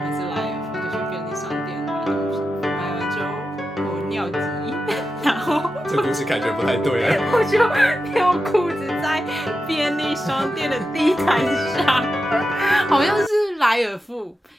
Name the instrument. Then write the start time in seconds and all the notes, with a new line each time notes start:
kora
Already playing: D3 A4
0.36 A3 A4
0.74 F#4
0.93 A3
1.31 G4
1.50 D3
1.87 E4
2.06 G2
2.63 D3 D5
3.00 B4
3.20 D3
3.58 C#5
3.77 G2
4.34 D3
4.72 B4
4.91 A3 A4
5.28 F#4
5.48 A3
5.85 G4
6.04 D3
6.42 E4
6.61 G2
7.00 E5
7.18 D3 D5
7.57 B4
7.75 D3
8.13 C#5
8.32 G2
8.70 A4
8.89 D3
9.28 B4
9.47 A3 A4
9.84 F#4
10.03 A3
10.42 G4
10.61 D3
10.98 E4
11.18 G2
11.27 D5
11.37 E5
11.46 F#5
11.56 G5
11.65 B4
11.74 D3 C#5
11.84 D5
11.93 E5
12.03 D5
12.13 C#5
12.23 B4
12.32 D3 A4
12.42 B4
12.51 A4
12.61 G4
12.70 F#4
12.80 A4
12.89 G2 G4
12.98 F#4
13.08 E4
13.17 F#4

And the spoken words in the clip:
还是莱尔夫，就去便利商店买东西。买完之后，我尿急，然后这故事感觉不太对啊。我就尿裤子在便利商店的地毯上，好像是莱尔富，